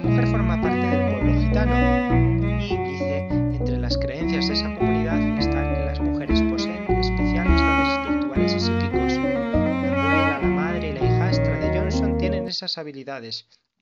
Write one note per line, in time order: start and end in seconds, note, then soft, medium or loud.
0.04 0.50 B1 medium
0.04 0.37 G#3 medium
0.04 0.36 E4 medium
0.35 0.66 A3 medium
0.62 1.09 F#2 medium
0.62 1.09 B3 medium
0.62 0.79 F#4 medium
0.91 1.07 C#4 medium
1.07 1.38 G#3 medium
1.21 1.92 B1 medium
1.21 1.37 D4 medium
1.36 1.65 A3 medium
1.52 1.68 B3 medium
1.66 2.13 B3 medium
1.81 1.97 C#4 medium
2.10 2.57 B1 medium
2.10 2.40 F#3 medium
2.10 2.43 E4 medium
2.40 2.68 G#3 medium
2.69 3.18 F#2 medium
2.69 3.56 F#3 medium
2.69 2.87 F#4 medium
3.00 3.16 C#4 medium
3.30 4.02 B1 medium
3.30 3.47 D4 medium
3.60 3.77 B3 medium
3.90 4.07 C#4 medium
4.20 4.68 D2 medium
4.20 4.52 F#3 medium
4.20 4.53 E4 medium
4.50 4.78 G#3 medium
4.79 5.28 A1 medium
4.79 5.07 A3 medium
4.79 4.96 F#4 medium
5.08 5.38 A3 medium
5.08 5.27 D4 medium
5.36 6.05 D3 medium
5.40 6.11 D2 medium
5.40 5.57 E4 medium
5.70 5.86 C#4 medium
6.00 6.16 D4 medium
6.26 6.55 A3 medium
6.26 6.61 E4 medium
6.30 6.77 D2 medium
6.57 6.88 G#3 medium
6.86 7.36 A1 medium
6.86 7.47 F#3 medium
6.86 7.05 F#4 medium
7.18 7.34 D4 medium
7.45 8.18 D2 medium
7.45 8.13 C#4 loud
7.45 7.64 E4 medium
7.78 7.94 C#4 medium
8.07 8.23 D4 medium
8.34 8.82 F#2 medium
8.34 8.62 G#3 medium
8.34 8.68 F4 medium
8.62 8.91 A#3 medium
8.93 9.41 C#2 medium
8.93 9.37 C4 medium
8.93 9.10 F#4 medium
9.23 9.39 C#4 medium
9.35 9.67 A#3 medium
9.53 10.24 F#2 medium
9.53 9.69 D#4 medium
9.65 9.94 C4 medium
9.82 9.99 C#4 medium
9.95 10.37 C#4 medium
10.12 10.28 D#4 medium
10.39 10.90 D#2 medium
10.39 10.71 F#3 medium
10.39 10.74 F4 medium
10.69 10.99 G#3 medium
11.00 11.49 A#1 medium
11.00 12.18 D#3 medium
11.00 11.17 F#4 medium
11.31 11.48 C#4 medium
11.61 12.34 D#2 medium
11.61 11.92 F#3 medium
11.61 11.79 D#4 medium
11.91 12.48 A#3 medium
11.91 12.09 C4 medium
12.23 12.39 C#4 medium